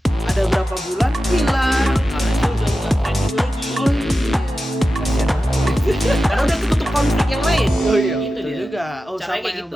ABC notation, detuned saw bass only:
X:1
M:4/4
L:1/16
Q:"Swing 16ths" 1/4=126
K:Am
V:1 name="Detuned saw bass" clef=bass
A,,,4 z4 A,,,2 A,,,3 C,,3 | G,,,2 A,,,2 A,,,4 G,,,3 z4 z | A,,,4 z4 A,,,2 A,,,3 C,,3 | G,,,2 A,,,2 A,,,4 A,,,2 A,,,2 A,,,3 B,,, |
A,,,2 z12 z2 |]